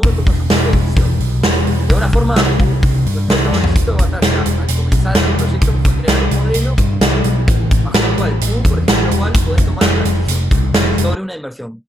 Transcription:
<<
  \new Staff \with { instrumentName = "Picked electric bass" } { \clef bass \time 4/4 \key e \phrygian \tempo 4 = 129 e,,4 e,,8 e,,8 e,,8 b,,8 e,,8 e,,8 | c,4 c,8 c,8 c,8 g,8 c,8 f,8 | e,,4 e,,8 e,,8 e,,8 b,,8 e,,8 e,,8 | c,4 c,8 c,8 c,8 g,8 c,8 b,,8 |
a,,4 a,,8 a,,8 a,,8 e,8 a,,8 e,,8 | f,,4 f,,8 f,,8 f,,8 c,8 f,,8 f,,8 | }
  \new DrumStaff \with { instrumentName = "Drums" } \drummode { \time 4/4 <hho bd>8 <hho bd>8 <hho sn>8 <hho bd>8 <hho bd>8 hho8 <hho sn>8 hho8 | <hho bd>8 <hho bd>8 <hho sn>8 <hho bd>8 <hho bd>8 hho8 <hho sn>8 sn16 tomfh16 | <hh bd>8 <hh bd>8 <hh sn>8 hh8 hh8 <hh bd>8 <hh sn>8 hh8 | <hh bd>8 <hh bd>8 <hh sn>8 hh8 hh8 <hh bd>8 <hh sn>8 hh8 |
<hh bd>8 <hh bd>8 <hh sn>8 hh8 hh8 <hh bd>8 <hh sn>8 hh8 | <hh bd>8 <hh bd>8 <hh sn>8 hh8 hh8 <hh bd>8 <hh sn>8 hh8 | }
>>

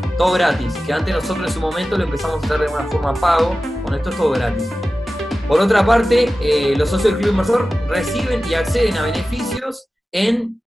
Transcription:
<<
  \new Staff \with { instrumentName = "Analog synth lead" } { \time 4/4 \key d \dorian \tempo 4 = 125 c''2 d''4. b'8~ | b'4 a'4 g'4 e'4 | c''2 d''4. b'8~ | b'4 c''4 c''4 b'4 |
d''2 e''4. b'8 | }
  \new Staff \with { instrumentName = "Synth arpeggio sound" } { \time 4/4 \key d \dorian g'16 r16 d'16 g'16 r16 d'16 g'16 r16 d'16 g'16 r16 d'16 g'16 r16 d'16 g'16 | r16 d'16 g'16 r16 d'16 g'16 r16 d'16 g'16 r16 d'16 d'16 a16 d'16 c'16 r16 | r16 d'16 g'16 r16 d'16 g'16 r16 d'16 g'16 r16 d'16 g'16 r16 d'16 g'16 r16 | d'16 g'16 r16 d'16 g'16 r16 d'16 g'16 r16 d'16 g'16 r16 d'16 g'16 r16 d'16 |
g'16 r16 d'16 g'16 r16 d'16 g'16 r16 d'16 g'16 r16 d'16 g'16 r16 d'16 g'16 | }
  \new Staff \with { instrumentName = "Ambient pad" } { \time 4/4 \key d \dorian << { r1 | r1 | f'1 | g'1 |
g'1 | } \\ { r1 | r1 | <c f a d'>1~ | <c f a d'>1 |
<b, d g d'>1 | } >> }
  \new Staff \with { instrumentName = "Analog synth bass" } { \clef bass \time 4/4 \key d \dorian r8 c,16 c,16 r16 e,16 e,16 e,16 r8 c,16 c,16 r16 c,16 r16 c,16 | r8 g,,16 g,,16 r16 c,16 c,16 c,16 r8 c,16 c,16 r16 g,,16 r16 g,,16 | r8 d,16 d,16 r16 g,16 g,16 g,16 r8 d,16 d,16 r16 d,16 r16 d,16 | r8 c,16 c,16 r16 d,16 d,16 d,16 r8 d,16 d,16 r16 g,16 r16 g,16 |
r8 g,,16 g,,16 r16 b,,16 b,,16 b,,16 r8 g,,16 g,,16 r16 g,,16 r16 g,,16 | }
  \new DrumStaff \with { instrumentName = "Drums" } \drummode { \time 4/4 bd8 hho8 <bd sn>8 hho8 bd8 <hho sn>8 <bd sn>8 hho8 | bd8 hho8 <bd sn>8 hho8 bd16 bd16 hho8 <bd sn>8 hho8 | bd8 hho8 <bd sn>8 hho8 bd8 <hho sn>8 <bd sn>8 hho8 | bd8 hho8 <bd sn>8 hho8 bd16 bd16 hho8 <bd sn>8 hho8 |
bd8 hho8 <bd sn>8 hho8 bd8 <hho sn>8 <bd sn>8 hho8 | }
>>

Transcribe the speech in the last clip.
todo gratis, que antes nosotros en su momento lo empezamos a hacer de una forma pago, bueno, esto es todo gratis. Por otra parte, eh, los socios del Club Inversor reciben y acceden a beneficios en